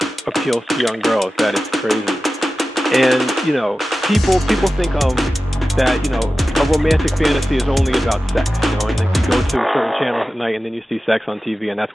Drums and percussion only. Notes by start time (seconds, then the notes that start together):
0.01 kick, snare, closed hi-hat
0.18 closed hi-hat
0.36 kick, snare, closed hi-hat
0.53 closed hi-hat
0.70 kick, snare, closed hi-hat
0.87 closed hi-hat
1.04 kick, snare, closed hi-hat
1.22 closed hi-hat
1.39 kick, snare, closed hi-hat
1.56 snare, closed hi-hat, cabasa
1.65 cabasa
1.73 kick, snare, closed hi-hat
1.91 snare, closed hi-hat, cabasa
2.08 kick, snare, closed hi-hat
2.25 snare, closed hi-hat, cabasa
2.34 cabasa
2.42 kick, snare, closed hi-hat
2.60 snare, closed hi-hat, cabasa
2.77 kick, snare, closed hi-hat
2.86 snare
2.94 snare, closed hi-hat, cabasa
3.03 snare, cabasa
3.11 kick, snare, closed hi-hat
3.20 snare
3.29 snare, closed hi-hat, cabasa
3.37 snare
3.80 snare
3.92 snare
4.03 snare
4.15 kick, closed hi-hat, crash
4.24 snare
4.32 closed hi-hat, cabasa
4.41 cabasa
4.49 snare, closed hi-hat
4.58 snare
4.67 closed hi-hat, cabasa
4.84 closed hi-hat
5.01 kick, closed hi-hat, cabasa
5.10 cabasa
5.18 snare, closed hi-hat
5.27 kick, snare
5.36 closed hi-hat, cabasa
5.53 closed hi-hat
5.61 snare
5.70 closed hi-hat, cabasa
5.79 cabasa
5.87 snare, closed hi-hat
5.96 snare
6.04 closed hi-hat, cabasa
6.13 snare
6.22 closed hi-hat
6.39 kick, snare, closed hi-hat, cabasa
6.48 snare, cabasa
6.56 snare, closed hi-hat
6.65 kick
6.73 closed hi-hat, cabasa
6.91 kick, closed hi-hat
6.99 snare
7.08 closed hi-hat, cabasa
7.17 cabasa
7.25 snare, closed hi-hat
7.34 snare
7.42 closed hi-hat, cabasa
7.60 closed hi-hat
7.77 kick, closed hi-hat, cabasa
7.86 cabasa
7.94 snare, closed hi-hat
8.03 kick, snare
8.11 closed hi-hat, cabasa
8.29 closed hi-hat
8.37 snare
8.46 closed hi-hat, cabasa
8.55 cabasa
8.63 snare, closed hi-hat
8.72 snare
8.80 closed hi-hat, cabasa
8.89 snare
8.98 closed hi-hat
9.15 kick, snare, closed hi-hat, cabasa
9.24 snare, cabasa
9.32 snare, closed hi-hat
9.41 kick
9.49 closed hi-hat, cabasa